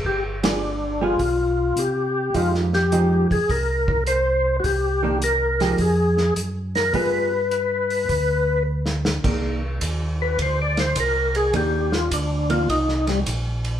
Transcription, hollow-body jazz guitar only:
X:1
M:4/4
L:1/8
Q:"Swing" 1/4=104
K:Cm
V:1 name="Hollow-body jazz guitar"
z [G,=B,FA] z [G,B,FA] z4 | [F,A,EG] z [F,A,EG] z4 z | z [E,B,D] z [F,A,EG] z4 | [G,=B,FA] z6 z |
[E,B,D] z6 z | [E,B,D] z2 [E,B,D] z4 |]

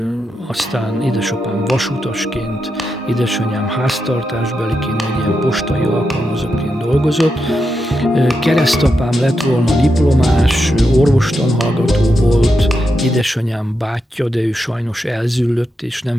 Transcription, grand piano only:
X:1
M:4/4
L:1/16
Q:"Swing 16ths" 1/4=109
K:Eb
V:1 name="Grand piano"
z16 | z16 | z6 [F,EGA] z3 [F,EGA]6 | z6 [B,FAe] z3 [B,FAf]3 [B,FAe]3 |
z6 [E,DGf] z3 [E,DGg]6 | z6 [A,EGc] z3 [A,EGe]6 |]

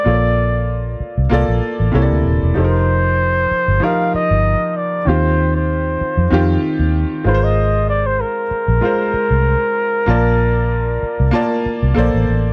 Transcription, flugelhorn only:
X:1
M:4/4
L:1/16
Q:"Swing 16ths" 1/4=96
K:Bb
V:1 name="Flugelhorn"
d6 z8 z2 | c8 f2 e4 d2 | c3 c8 z3 c e- | e2 d c B12- |
B12 z4 |]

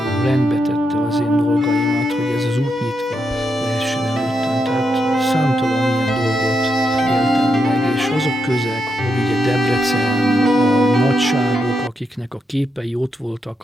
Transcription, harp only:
X:1
M:3/4
L:1/8
Q:1/4=61
K:Gmix
V:1 name="Harp" clef=bass
G,,2 [G,B,D]4 | A,,2 [G,A,C]4 | A,,2 [F,A,D]4 | G,,2 [G,B,D]4 |]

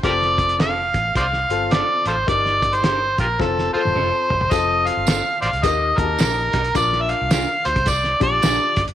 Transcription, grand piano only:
X:1
M:4/4
L:1/16
Q:"Swing" 1/4=107
K:Fmix
V:1 name="Grand piano"
[CFA]4- [CFA] z4 z [CFA]4 z2 | [EGB]4- [EGB] z3 [CFA]2 [CFA]4 z2 | [CFA]4- [CFA] z3 [EGB]2 [E_G=Ga]4 z2 | [DFB]4- [DFB] z4 z [DFG]4 z2 |]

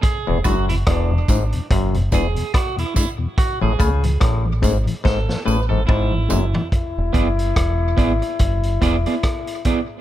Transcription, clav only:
X:1
M:4/4
L:1/16
Q:"Swing 16ths" 1/4=72
K:Emix
V:1 name="Clav" clef=bass
z E,, F,,2 E,,2 G,, z F,,2 E,, z4 z | z A,, C,2 A,,2 G,, z G,, z A,, G,, G,,2 F,, z | z16 |]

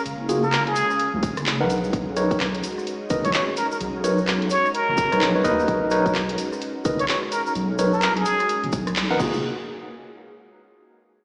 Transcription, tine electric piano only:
X:1
M:4/4
L:1/16
Q:"Swing 16ths" 1/4=128
K:Blyd
V:1 name="Tine electric piano"
z2 [A,EFG] z8 z2 [DABf]2 z | z2 [DABc]2 z6 [DABd] z4 z | z2 [DABc] z8 [DABc]2 [DABc] [DABd]2- | [DABd]2 [DABc]2 z6 [DABd] z4 z |
z2 [DABc] z8 z2 [DABf] [A,EFG]2 | z16 |]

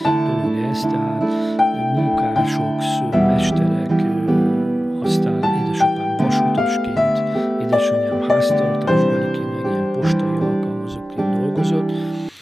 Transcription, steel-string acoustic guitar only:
X:1
M:4/4
L:1/8
Q:1/4=78
K:C
V:1 name="Steel-string acoustic guitar"
[D,A,DE] [A,DE] [D,A,DE] [A,DE]2 [A,DE] [D,A,DE]2 | [E,,B,,E,G,B,G] [E,G,B,G] [E,G,B,G] [E,G,B,G]2 [E,G,B,G] [E,G,B,G]2 | [D,A,B,G] [A,B,G] [D,A,B,G] [A,B,G]2 [A,B,G] [D,A,B,G] [C,E,G,DG]- | [C,E,G,DG] [G,DG] [E,G,DG] [G,DG]2 [G,DG] [E,G,DG]2 |]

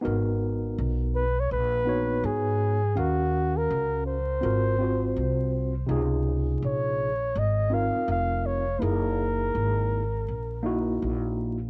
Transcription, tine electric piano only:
X:1
M:4/4
L:1/8
Q:"Swing 16ths" 1/4=82
K:C#mix
V:1 name="Tine electric piano"
[B,DFA]3 z2 [B,DFc]2 z | [CFAe]3 z [^B,EFA] [B,EF^B]2 z | [^B,,DEG]3 z2 [^B,DEA]2 z | [A,D=EG]3 z2 [A,DEF]2 z |]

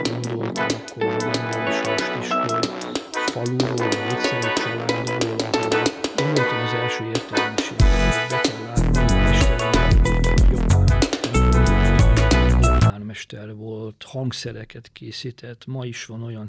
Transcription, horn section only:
X:1
M:4/4
L:1/16
Q:"Swing 16ths" 1/4=93
K:F#dor
V:1 name="Horn section"
z3 [B,EGAB] z3 [B,EGAB]4 [B,EGAB] [B,EGAB] z3 | z3 [B,DFAB] z3 [B,DFAB]4 [B,DFAB] [B,DFAB] z3 | z3 [B,DFAB] z3 [B,DFAB]4 z2 [B,DFAB] z2 | [B,EGAB]3 [B,EGAB] z3 [B,EGAB]4 [B,EGAB] [B,EGAB] z3 |
z3 [B,EGAB] z3 [B,EGAB]4 [B,EGAB] [B,EGAB] z3 |]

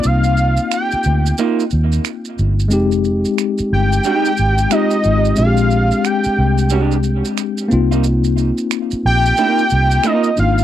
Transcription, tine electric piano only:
X:1
M:4/4
L:1/8
Q:"Swing 16ths" 1/4=90
K:Cm
V:1 name="Tine electric piano"
[B,CEF]6- [B,CEF] z | [A,CEG]6 [A,CEF]2 | [A,CDFG]6- [A,CDFG] [B,CEF]- | [B,CEF]6- [B,CEF] [B,DEF] |]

